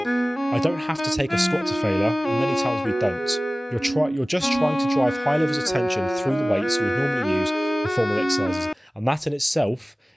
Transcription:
<<
  \new Staff \with { instrumentName = "Vibraphone" } { \time 7/8 \key gis \dorian \tempo 4 = 96 b8 cis'4 dis'8 fis8 eis'8 dis'8 | eis'4 fis'8 gis'4 cis'4 | b8 cis'4 dis'8 fis'8 eis'8 dis'8 | eis'4 fis'8 gis'4 cis'4 | }
  \new Staff \with { instrumentName = "Tenor saxophone" } { \time 7/8 \key gis \dorian b8 cis'8 dis'8 dis'8 eis'8 dis'4 | cis'4 b2 r8 | cis'4 b4 fis4 gis8 | b4 dis'4 fis'4 dis'8 | }
>>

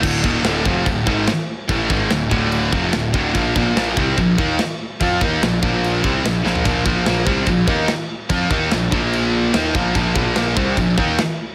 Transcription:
<<
  \new Staff \with { instrumentName = "Distorted electric guitar" } { \clef bass \time 4/4 \key bes \major \tempo 4 = 145 <d, a, d>8 <ees, bes, ees>8 <d, a, d>8 <f, c f>8 <d, a,>8 <gis, ees gis>8 r4 | <a, e a>8 <gis, ees gis>8 <d, a,>8 <d, a, d>4 <f, c f>8 <d, a,>8 <d, a, d>8 | <bes, f bes>8 <bes, f bes>8 <bes, f bes>8 <c g c'>8 <bes, f>8 <ees bes ees'>8 r4 | <f c' f'>8 <ees bes ees'>8 <bes, f>8 <bes, f bes>4 <c g c'>8 <bes, f>8 <bes, f bes>8 |
<bes, f bes>8 <bes, f bes>8 <bes, f bes>8 <c g c'>8 <bes, f>8 <ees bes ees'>8 r4 | <f c' f'>8 <ees bes ees'>8 <bes, f>8 <bes, f bes>4. <ees bes ees'>8 <bes, f bes>8 | <bes, f bes>8 <bes, f bes>8 <bes, f bes>8 <c g c'>8 <bes, f>8 <ees bes ees'>8 r4 | }
  \new Staff \with { instrumentName = "Distorted electric guitar" } { \clef bass \time 4/4 \key bes \major <d, a, d>8 <ees, bes, ees>8 <d, a, d>8 <f, c f>8 <d, a,>8 <gis, ees gis>8 r4 | <a, e a>8 <gis, ees gis>8 <d, a,>8 <d, a, d>4 <f, c f>8 <d, a,>8 <d, a, d>8 | <bes, f bes>8 <bes, f bes>8 <bes, f bes>8 <c g c'>8 <bes, f>8 <ees bes ees'>8 r4 | <f c' f'>8 <ees bes ees'>8 <bes, f>8 <bes, f bes>4 <c g c'>8 <bes, f>8 <bes, f bes>8 |
<bes, f bes>8 <bes, f bes>8 <bes, f bes>8 <c g c'>8 <bes, f>8 <ees bes ees'>8 r4 | <f c' f'>8 <ees bes ees'>8 <bes, f>8 <bes, f bes>4. <ees bes ees'>8 <bes, f bes>8 | <bes, f bes>8 <bes, f bes>8 <bes, f bes>8 <c g c'>8 <bes, f>8 <ees bes ees'>8 r4 | }
  \new Staff \with { instrumentName = "Overdriven electric guitar" } { \clef bass \time 4/4 \key bes \major <d, a, d>8 <ees, bes, ees>8 <d, a, d>8 <f, c f>8 <d, a,>8 <gis, ees gis>8 r4 | <a, e a>8 <gis, ees gis>8 <d, a,>8 <d, a, d>4 <f, c f>8 <d, a,>8 <d, a, d>8 | <bes, f bes>8 <bes, f bes>8 <bes, f bes>8 <c g c'>8 <bes, f>8 <ees bes ees'>8 r4 | <f c' f'>8 <ees bes ees'>8 <bes, f>8 <bes, f bes>4 <c g c'>8 <bes, f>8 <bes, f bes>8 |
<bes, f bes>8 <bes, f bes>8 <bes, f bes>8 <c g c'>8 <bes, f>8 <ees bes ees'>8 r4 | <f c' f'>8 <ees bes ees'>8 <bes, f>8 <bes, f bes>4. <ees bes ees'>8 <bes, f bes>8 | <bes, f bes>8 <bes, f bes>8 <bes, f bes>8 <c g c'>8 <bes, f>8 <ees bes ees'>8 r4 | }
  \new Staff \with { instrumentName = "Picked electric bass" } { \clef bass \time 4/4 \key bes \major d,,8 ees,,8 d,,8 f,,8 d,,8 gis,,8 r4 | a,,8 gis,,8 d,,8 d,,4 f,,8 d,,8 d,,8 | bes,,8 bes,,8 bes,,8 c,8 bes,,8 ees,8 r4 | f,8 ees,8 bes,,8 bes,,4 c,8 bes,,8 bes,,8 |
bes,,8 bes,,8 bes,,8 c,8 bes,,8 ees,8 r4 | f,8 ees,8 bes,,8 bes,,4. ees,8 bes,,8 | bes,,8 bes,,8 bes,,8 c,8 bes,,8 ees,8 r4 | }
  \new DrumStaff \with { instrumentName = "Drums" } \drummode { \time 4/4 <cymc bd>8 bd8 <cymc sn>8 bd8 <cymc bd>8 bd8 <cymc sn>4 | <cymc bd>8 bd8 <cymc sn>8 bd8 cymc8 bd8 <cymc sn>8 bd8 | <cymc bd>8 bd8 <cymc sn>8 bd8 <cymc bd>8 bd8 <cymc sn>4 | <cymc bd>8 bd8 <cymc sn>8 bd8 cymc8 bd8 <cymc sn>8 sn16 tomfh16 |
<cymc bd>8 bd8 <cymc sn>8 bd8 <cymc bd>8 bd8 <cymc sn>4 | <cymc bd>8 bd8 <cymc sn>8 bd8 cymc4 <cymc sn>8 bd8 | <cymc bd>8 bd8 <cymc sn>8 bd8 <cymc bd>8 bd8 <cymc sn>4 | }
>>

